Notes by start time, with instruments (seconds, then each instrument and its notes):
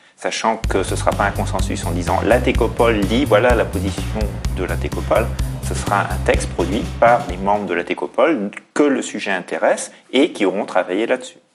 0.64 fingered electric bass G1, kick, closed hi-hat
0.87 fingered electric bass G1, closed hi-hat
1.11 fingered electric bass G1, snare, closed hi-hat
1.35 fingered electric bass G1, closed hi-hat
1.59 fingered electric bass G2, kick, closed hi-hat
1.83 fingered electric bass G1, closed hi-hat
2.06 fingered electric bass F2, snare, closed hi-hat
2.31 fingered electric bass C2, closed hi-hat
2.55 fingered electric bass A#1, kick, closed hi-hat
2.78 fingered electric bass A#1, closed hi-hat
3.02 fingered electric bass A#1, snare, closed hi-hat
3.26 fingered electric bass A#2, closed hi-hat
3.50 fingered electric bass A#1, kick, closed hi-hat
3.73 fingered electric bass F2, closed hi-hat
3.86 snare
3.97 fingered electric bass A#1, snare, closed hi-hat
4.21 fingered electric bass A#1, kick, closed hi-hat
4.45 fingered electric bass C2, kick, closed hi-hat
4.68 fingered electric bass C2, closed hi-hat
4.92 fingered electric bass C2, snare, closed hi-hat
5.15 fingered electric bass C2, closed hi-hat
5.39 fingered electric bass C3, kick, closed hi-hat
5.62 fingered electric bass C2, closed hi-hat
5.75 snare
5.87 fingered electric bass A#2, snare, closed hi-hat
6.10 fingered electric bass C2, closed hi-hat
6.34 fingered electric bass C2, kick, snare
6.58 fingered electric bass C2, snare
6.71 snare
6.81 fingered electric bass C2, snare
7.05 fingered electric bass C3, snare
7.18 snare
7.29 fingered electric bass C2, kick, snare
7.52 fingered electric bass G2, snare
7.66 snare
7.75 fingered electric bass C2, snare
8.00 fingered electric bass C2, snare
8.12 snare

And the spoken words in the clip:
Sachant que ce ne sera pas un consensus en disant la Técopole dit voilà la position de la Técopole, ce sera un texte produit par les membres de la Técopole que le sujet intéresse et qui auront travaillé là-dessus.